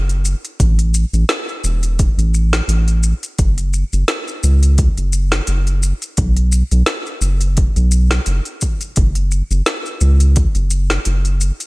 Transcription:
Already playing: analog synth bass F#1
0.09 closed hi-hat, shaker
0.25 shaker
0.45 closed hi-hat, shaker
0.60 analog synth bass A1, kick, closed hi-hat, shaker
0.79 closed hi-hat, shaker
0.94 shaker
1.13 analog synth bass A1, shaker
1.29 snare, closed hi-hat, shaker
1.49 shaker
1.64 analog synth bass E1, shaker
1.83 closed hi-hat, shaker
1.99 kick, closed hi-hat, shaker
2.18 analog synth bass A1, closed hi-hat, shaker
2.34 shaker
2.53 snare, shaker
2.68 analog synth bass A1, closed hi-hat, shaker
2.88 closed hi-hat, shaker
3.03 shaker
3.23 closed hi-hat, shaker
3.39 analog synth bass F#1, kick, closed hi-hat, shaker
3.58 closed hi-hat, shaker
3.73 shaker
3.93 analog synth bass F#1, shaker
4.08 snare, closed hi-hat, shaker
4.28 shaker
4.43 analog synth bass C#2, shaker
4.63 closed hi-hat, shaker
4.78 kick, closed hi-hat, shaker
4.97 analog synth bass F#1, closed hi-hat, shaker
5.13 shaker
5.32 snare, shaker
5.47 analog synth bass F#1, closed hi-hat, shaker
5.67 closed hi-hat, shaker
5.83 shaker
6.02 closed hi-hat, shaker
6.17 analog synth bass B1, kick, closed hi-hat, shaker
6.37 closed hi-hat, shaker
6.52 shaker
6.71 analog synth bass B1, closed hi-hat, shaker
6.86 snare, closed hi-hat, shaker
7.06 shaker
7.21 analog synth bass F#1, shaker
7.41 closed hi-hat, shaker
7.57 kick, closed hi-hat, shaker
7.76 analog synth bass B1, closed hi-hat, shaker
7.91 shaker
8.11 snare, shaker
8.26 analog synth bass F#1, closed hi-hat, shaker
8.45 closed hi-hat, shaker
8.61 kick, shaker
8.81 closed hi-hat, shaker
8.96 analog synth bass F#1, kick, closed hi-hat, shaker
9.15 closed hi-hat, shaker
9.31 shaker
9.51 analog synth bass F#1, shaker
9.66 snare, closed hi-hat, shaker
9.86 shaker
10.01 analog synth bass C#2, shaker
10.20 closed hi-hat, shaker
10.36 kick, closed hi-hat, shaker
10.55 analog synth bass F#1, closed hi-hat, shaker
10.71 shaker
10.90 snare, shaker
11.05 analog synth bass F#1, closed hi-hat, shaker
11.25 closed hi-hat, shaker
11.41 shaker
11.60 closed hi-hat, shaker

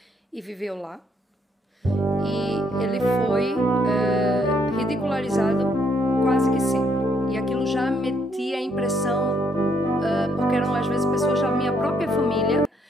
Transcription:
1.85 tuba G1, timpani G2, trumpet section G3, trombone section G3
2.71 tuba G1, trumpet section G3, trombone section G3
2.99 tuba B1, trumpet section B3, trombone section B3
3.28 tuba G1, trumpet section G3, trombone section G3
3.55 tuba B1, trombone section B3, trumpet section B3, french horn section D4
4.00 french horn section G4
4.42 tuba D2, trombone section D4, trumpet section D4
4.71 tuba A1, trumpet section A3, trombone section A3
4.98 tuba G1, trombone section G3, trumpet section G3
5.28 tuba G1, trombone section G3, trumpet section G3, french horn section E4
5.73 tuba C2, trumpet section C4, trombone section C4
6.16 french horn section A4
6.57 french horn section G4
6.99 french horn section A4
7.44 french horn section G4
7.86 french horn section E4
8.29 french horn section F#4
8.69 tuba G1, trombone section G3, french horn section G4, trumpet section B4 D5
9.52 trombone section G3, french horn section E4, trumpet section B4 D5
9.84 trombone section B3
10.10 trombone section G3
10.36 trombone section B3, french horn section D4, trumpet section B4 D5
10.80 french horn section G4
11.19 trombone section D4, trumpet section B4 D5
11.47 trombone section B3
11.75 trombone section A3
12.05 tuba F#1, trombone section A3, trumpet section A4 D5, french horn section A4
12.49 trombone section D4

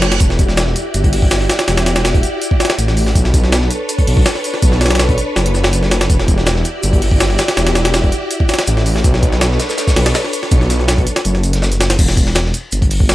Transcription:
Already playing: detuned saw bass F#1, string machine D4 A4 B4 C#5, reverse cymbal
0.02 snare, closed hi-hat
0.12 snare, closed hi-hat
0.20 detuned saw bass E1, string machine E4 F#4 G4 D5, kick, closed hi-hat, shaker
0.30 snare
0.39 kick, closed hi-hat, shaker
0.49 snare
0.57 snare, closed hi-hat, shaker
0.67 snare
0.76 closed hi-hat, shaker
0.94 detuned saw bass G1, closed hi-hat, shaker
1.04 kick, closed hi-hat
1.13 closed hi-hat, open hi-hat
1.22 kick
1.31 snare, closed hi-hat, shaker
1.41 snare
1.49 snare, closed hi-hat, shaker
1.59 snare, closed hi-hat
1.68 detuned saw bass E1, snare, closed hi-hat, shaker
1.77 snare, closed hi-hat
1.86 snare, closed hi-hat, shaker
1.96 snare, closed hi-hat
2.05 snare, closed hi-hat, shaker
2.14 kick, closed hi-hat
2.23 closed hi-hat, shaker
2.42 closed hi-hat, shaker
2.51 kick
2.60 snare, closed hi-hat, shaker
2.65 snare, closed hi-hat
2.70 snare, closed hi-hat
2.78 detuned saw bass A1, closed hi-hat, shaker
2.88 snare
2.97 open hi-hat, shaker
3.06 snare
3.15 detuned saw bass B1, string machine D4 A4 B4 C#5, kick, closed hi-hat, shaker
3.25 snare
3.34 kick, closed hi-hat, shaker
3.44 snare
3.52 snare, closed hi-hat, shaker
3.61 snare
3.71 closed hi-hat, shaker
3.89 closed hi-hat, shaker
3.98 kick, closed hi-hat
4.07 detuned saw bass B1, closed hi-hat, open hi-hat
4.17 kick
4.26 snare, closed hi-hat, shaker
4.35 snare
4.44 closed hi-hat, shaker
4.54 snare
4.62 detuned saw bass B1, kick, closed hi-hat, shaker
4.72 snare
4.81 snare, closed hi-hat, shaker
4.86 snare, closed hi-hat
4.90 snare, closed hi-hat
4.95 snare, closed hi-hat
4.99 snare, closed hi-hat, shaker
5.09 kick, closed hi-hat
5.18 closed hi-hat, shaker
5.36 detuned saw bass F#1, snare, shaker
5.46 closed hi-hat
5.54 snare, shaker
5.64 snare
5.73 closed hi-hat, shaker
5.83 snare
5.91 snare, closed hi-hat, shaker
6.01 snare, closed hi-hat
6.10 detuned saw bass E1, string machine E4 F#4 G4 D5, kick, closed hi-hat, shaker
6.19 snare
6.28 kick, closed hi-hat, shaker
6.38 snare
6.46 snare, closed hi-hat, shaker
6.56 snare
6.65 closed hi-hat, shaker
6.83 detuned saw bass G1, closed hi-hat, shaker
6.93 kick, closed hi-hat
7.02 closed hi-hat, open hi-hat
7.11 kick
7.20 snare, closed hi-hat, shaker
7.30 snare
7.38 snare, closed hi-hat, shaker
7.48 snare, closed hi-hat
7.57 detuned saw bass E1, snare, closed hi-hat, shaker
7.67 snare, closed hi-hat
7.75 snare, closed hi-hat, shaker
7.85 snare, closed hi-hat
7.94 snare, closed hi-hat, shaker
8.03 kick, closed hi-hat
8.12 closed hi-hat, shaker
8.31 closed hi-hat, shaker
8.40 kick
8.49 snare, closed hi-hat, shaker
8.54 snare, closed hi-hat
8.59 snare, closed hi-hat
8.67 detuned saw bass A1, closed hi-hat, shaker
8.77 snare
8.86 open hi-hat, shaker
8.96 snare
9.04 detuned saw bass B1, string machine D4 A4 B4 C#5, kick, closed hi-hat, shaker
9.14 snare
9.23 kick, closed hi-hat, shaker
9.32 snare
9.41 snare, closed hi-hat, shaker
9.51 snare
9.59 snare, closed hi-hat, shaker
9.69 snare, shaker
9.78 snare, closed hi-hat, shaker
9.88 kick, snare, shaker
9.96 detuned saw bass B1, snare, closed hi-hat, open hi-hat
10.06 snare, closed hi-hat
10.14 snare, closed hi-hat, shaker
10.24 snare
10.33 closed hi-hat, shaker
10.43 snare
10.51 detuned saw bass B1, kick, closed hi-hat, shaker
10.61 snare
10.70 snare, closed hi-hat, shaker
10.80 snare
10.88 snare, closed hi-hat, shaker
10.98 kick, closed hi-hat
11.07 closed hi-hat, shaker
11.16 snare, closed hi-hat
11.25 detuned saw bass F#1, closed hi-hat, shaker
11.35 snare
11.43 closed hi-hat, shaker
11.53 snare, closed hi-hat
11.62 snare, shaker
11.72 closed hi-hat, shaker
11.80 snare, closed hi-hat, shaker
11.90 snare, closed hi-hat, shaker
11.99 detuned saw bass E1, kick, closed hi-hat, crash, shaker
12.08 snare
12.17 kick, closed hi-hat, shaker
12.26 snare
12.35 snare, closed hi-hat, shaker
12.45 snare
12.54 closed hi-hat, shaker
12.72 detuned saw bass G1, closed hi-hat, shaker
12.82 kick, closed hi-hat
12.90 closed hi-hat, open hi-hat
13.00 kick
13.09 snare, closed hi-hat, shaker

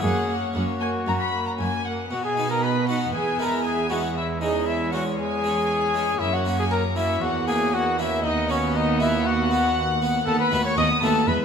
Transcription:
Already playing: harpsichord A#3
0.00 cello section F#2, harpsichord F#2 C#4, viola section A#3, trumpet G#4, violin section C#5 F#5
0.28 viola section A#3, violin section F#5
0.53 harpsichord F#2, cello section F#2, viola section A#3, trumpet F#4, violin section F#5
0.80 viola section A#3, violin section G#5
1.06 harpsichord F#2, cello section F#2, viola section A#3, violin section A#5
1.21 violin section B5
1.32 viola section A#3
1.47 violin section A#5
1.58 harpsichord F#2, cello section F#2, viola section A#3, violin section G#5
1.85 viola section A#3, violin section F#5
2.10 harpsichord B2, cello section B2, viola section B3, trumpet F#4, violin section D#5 F#5
2.24 trumpet G#4, violin section G#5
2.37 harpsichord B3 D#4
2.50 trumpet A#4, violin section A#5
2.63 trumpet B4, violin section B5
2.88 harpsichord B3 D#4, trumpet F#4, violin section F#5
3.13 harpsichord E2, cello section E2, trumpet G#4, violin section E5 G#5
3.39 harpsichord G#3 B3 E4, trumpet A#4, violin section A#5
3.64 trumpet G#4, violin section G#5
3.90 harpsichord G#3 B3 E4, trumpet F#4, violin section F#5
4.15 viola section G#3, trumpet E4, violin section C#5 E5
4.41 harpsichord G#3 C#4, trumpet D#4, violin section D#5
4.66 trumpet E4, violin section E5
4.92 harpsichord G#3 C#4, trumpet F#4, violin section F#5
5.17 trumpet G#4, violin section G#5
5.44 harpsichord G#3 C#4
5.94 harpsichord G#3 C#4
6.19 harpsichord F#2, cello section F#2, viola section A#3, trumpet E4, violin section E5
6.33 trumpet F#4, violin section F#5
6.45 harpsichord A#3 C#4 F#4
6.58 trumpet G#4, violin section G#5
6.71 trumpet A#4, violin section A#5
6.96 harpsichord A#3 C#4 F#4, trumpet E4, violin section E5
7.21 harpsichord E2, cello section E2, trumpet F#4, violin section F#5
7.48 harpsichord A#3 C#4 F#4, trumpet G#4, violin section G#5
7.73 trumpet F#4, violin section F#5
7.99 harpsichord A#3 C#4 F#4, trumpet E4, violin section E5
8.22 harpsichord D#2, cello section D#2, viola section B3, trumpet D#4, violin section D#5 F#5
8.49 harpsichord B3 F#4, trumpet C#4, violin section C#5
8.73 trumpet D#4, violin section D#5
9.00 harpsichord B3 F#4, trumpet E4, violin section E5
9.24 trumpet F#4, violin section F#5
9.51 harpsichord B3 F#4
10.02 harpsichord B3 F#4
10.26 cello section D#2, harpsichord D#2, viola section B3, trumpet A4, violin section F#5 A5
10.39 trumpet B4, violin section B5
10.51 cello section D#2, harpsichord D#2 A3 B3 F#4, viola section B3, violin section F#5
10.65 trumpet C#5, violin section C#6
10.76 cello section D#2, harpsichord D#2, viola section B3, trumpet D#5, violin section F#5 D#6
11.01 cello section D#2, harpsichord D#2 A3 B3 F#4, viola section B3, trumpet A4, violin section F#5 A5
11.27 harpsichord E2, cello section E2, viola section G#3, trumpet B4, violin section E5 B5

